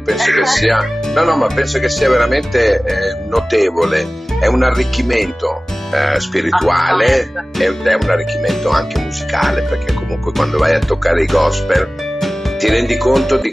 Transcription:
0.00 0.41 D2 medium
0.09 0.53 D3 medium
0.09 0.53 A3 medium
0.09 0.53 D4 medium
0.09 0.54 F#4 medium
0.09 0.33 A4 medium
0.34 0.57 A4 medium
0.56 1.34 A1 medium
0.56 1.44 A2 medium
0.56 0.80 D5 loud
0.81 1.23 D5 loud
1.03 1.47 D3 medium
1.03 1.47 A3 medium
1.03 1.47 D4 loud
1.03 1.48 F#4 loud
1.28 1.50 E5 medium
1.49 1.88 D2 medium
1.49 1.95 D3 medium
1.49 1.73 F#5 medium
1.75 1.97 D5 medium
1.96 2.36 B1 medium
1.96 2.40 D3 medium
1.96 2.40 A3 medium
1.96 2.41 D4 medium
1.96 2.41 F#4 medium
1.96 2.21 D5 medium
2.22 2.27 B4 medium
2.43 2.82 C2 medium
2.43 2.87 G2 medium
2.43 2.91 A4 medium
2.89 3.29 D2 medium
2.89 3.33 F#2 medium
2.89 3.38 D5 medium
3.36 4.24 E2 medium
3.36 4.15 E2 medium
3.36 4.25 E5 loud
3.81 4.04 E3 medium
3.81 4.04 G3 medium
3.81 4.05 B3 medium
3.81 4.04 E4 medium
4.05 4.28 B3 medium
4.05 4.28 E4 medium
4.29 5.08 B1 medium
4.29 5.17 B2 medium
4.29 4.99 B4 medium
4.75 4.97 E3 medium
4.75 4.98 G3 medium
4.75 4.98 B3 loud
4.75 4.97 E4 medium
4.98 5.21 B3 soft
4.98 5.21 E4 medium
4.98 5.23 A4 medium
5.22 6.11 E2 medium
5.22 5.62 E2 medium
5.22 6.59 B4 medium
5.68 6.08 G2 medium
5.68 5.91 E3 medium
5.68 5.91 G3 medium
5.68 5.91 B3 medium
5.68 5.90 E4 medium
5.91 6.15 B3 soft
5.91 6.14 E4 medium
6.14 6.55 F#2 medium
6.14 6.60 B2 medium
6.61 7.01 E2 medium
6.61 7.06 C3 medium
7.08 7.87 D2 medium
7.08 7.53 D3 medium
7.08 kick loud
7.08 closed hi-hat medium
7.54 7.99 D3 medium
7.54 7.99 A3 medium
7.54 8.00 D4 medium
7.54 8.00 F#4 medium
7.54 7.79 A4 medium
7.54 snare loud
7.54 closed hi-hat medium
7.80 8.01 A4 medium
8.02 8.81 A1 medium
8.02 8.91 A2 medium
8.02 8.26 D5 medium
8.02 kick loud
8.02 closed hi-hat medium
8.27 8.74 D5 loud
8.48 8.71 D3 medium
8.48 8.71 A3 medium
8.48 8.71 D4 loud
8.48 8.71 F#4 loud
8.48 snare loud
8.48 closed hi-hat medium
8.72 8.95 D4 soft
8.72 8.95 F#4 medium
8.72 8.97 E5 medium
8.72 kick medium
8.72 closed hi-hat medium
8.95 9.35 D2 loud
8.95 9.41 D3 medium
8.95 9.21 F#5 loud
8.95 kick loud
8.95 closed hi-hat medium
9.20 9.44 D5 loud
9.42 9.82 C2 medium
9.42 9.64 D3 medium
9.42 9.65 A3 medium
9.42 9.65 D4 medium
9.42 9.64 F#4 medium
9.42 9.67 D5 medium
9.42 snare loud
9.42 closed hi-hat medium
9.65 9.89 D4 soft
9.65 9.88 F#4 medium
9.65 9.90 B4 medium
9.89 10.28 B1 medium
9.89 10.77 A2 medium
9.89 10.55 A4 medium
9.89 kick loud
9.89 closed hi-hat medium
10.35 10.75 A1 medium
10.35 10.80 D3 medium
10.35 10.80 A3 medium
10.35 10.80 D4 loud
10.35 10.80 F#4 loud
10.35 snare loud
10.35 closed hi-hat medium
10.59 kick medium
10.59 closed hi-hat medium
10.82 11.61 G1 loud
10.82 11.71 G2 medium
10.82 kick loud
10.82 closed hi-hat medium
11.28 11.73 D3 medium
11.28 11.73 G3 medium
11.28 11.73 B3 medium
11.28 11.74 G4 medium
11.28 11.52 B4 medium
11.28 snare loud
11.28 closed hi-hat medium
11.53 12.00 B4 medium
11.75 12.54 D2 medium
11.75 12.20 D3 medium
11.75 kick loud
11.75 closed hi-hat medium
11.99 12.44 D5 loud
12.21 12.66 D3 medium
12.21 12.66 G3 loud
12.21 12.66 B3 medium
12.21 12.66 G4 loud
12.21 snare loud
12.21 closed hi-hat medium
12.45 12.68 D5 medium
12.45 kick loud
12.45 closed hi-hat medium
12.68 13.43 G1 medium
12.68 13.43 G2 medium
12.68 12.83 E5 medium
12.68 kick loud
12.68 closed hi-hat medium
12.85 12.90 C#5 medium
12.91 13.43 D5 loud
13.14 13.43 D3 medium
13.14 13.43 G3 medium
13.14 13.43 B3 medium
13.14 13.43 G4 loud
13.14 snare loud
13.14 closed hi-hat medium

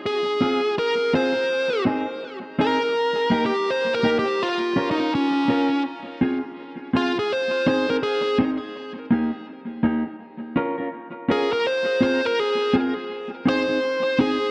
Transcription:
0.06 0.74 G#4 medium
0.41 0.60 C4 medium
0.41 0.60 F4 medium
0.41 0.60 G#4 medium
0.79 1.12 A#4 loud
1.14 1.32 C4 medium
1.14 1.33 F4 medium
1.14 1.33 G#4 medium
1.14 1.83 C5 loud
1.35 muted clean electric guitar stroke soft
1.85 2.05 C4 medium
1.85 2.05 D#4 medium
1.85 2.05 G#4 medium
2.59 2.78 C4 medium
2.59 2.78 D#4 loud
2.59 2.78 G#4 loud
2.59 3.45 A#4 loud
3.30 3.50 A#3 medium
3.30 3.50 D#4 medium
3.30 3.50 G4 medium
3.46 3.69 G4 loud
3.70 3.94 C5 loud
3.94 4.18 A#4 medium
4.03 4.22 A#3 medium
4.03 4.23 D#4 medium
4.03 4.23 G4 loud
4.19 4.42 G4 medium
4.26 muted clean electric guitar stroke medium
4.43 4.90 F4 medium
4.76 4.95 C#4 medium
4.76 4.95 F4 medium
4.76 4.96 A#4 medium
4.91 5.14 D#4 medium
4.98 5.09 C#4 soft
4.98 5.08 F4 medium
4.98 5.08 A#4 medium
5.15 5.82 C#4 medium
5.48 5.67 C#4 medium
5.48 5.68 F4 medium
5.48 5.68 A#4 loud
6.21 6.40 C4 medium
6.21 6.40 F4 medium
6.21 6.41 G#4 medium
6.93 7.12 C4 medium
6.93 7.13 F4 medium
6.93 7.16 F4 medium
6.93 7.13 G#4 medium
7.16 7.32 G#4 loud
7.16 muted clean electric guitar stroke soft
7.33 7.66 C5 loud
7.67 7.85 C4 medium
7.67 7.86 D#4 medium
7.67 7.86 G#4 medium
7.67 7.87 C5 medium
7.89 7.99 C4 medium
7.89 7.98 D#4 medium
7.89 7.98 G#4 medium
7.89 7.95 A#4 medium
8.03 8.36 G#4 medium
8.39 8.57 C4 medium
8.39 8.58 D#4 loud
8.39 8.58 G#4 loud
9.11 9.30 A#3 medium
9.11 9.30 D#4 medium
9.11 9.31 G4 medium
9.83 10.02 A#3 medium
9.83 10.03 D#4 medium
9.83 10.03 G4 medium
10.06 muted clean electric guitar stroke soft
10.56 10.75 C#4 medium
10.56 10.75 F4 medium
10.56 10.76 A#4 medium
10.78 10.88 C#4 medium
10.78 10.88 F4 medium
10.78 10.87 A#4 medium
11.29 11.47 C#4 medium
11.29 11.48 F4 medium
11.29 11.52 G#4 medium
11.29 11.48 A#4 medium
11.53 11.65 A#4 medium
11.67 12.03 C5 loud
12.01 12.20 C4 medium
12.01 12.20 F4 medium
12.01 12.21 G#4 medium
12.01 12.25 C5 loud
12.25 12.39 A#4 medium
12.39 12.75 G#4 medium
12.73 12.92 C4 medium
12.73 12.93 F4 medium
12.73 12.93 G#4 medium
12.96 muted clean electric guitar stroke medium
13.46 13.65 C4 medium
13.46 13.65 D#4 medium
13.46 13.65 G#4 medium
13.46 14.20 C5 medium
13.68 13.78 C4 medium
13.68 13.78 D#4 medium
13.68 13.78 G#4 medium
14.19 14.37 C4 medium
14.19 14.38 D#4 loud
14.19 14.38 G#4 loud
14.19 14.50 G#4 medium

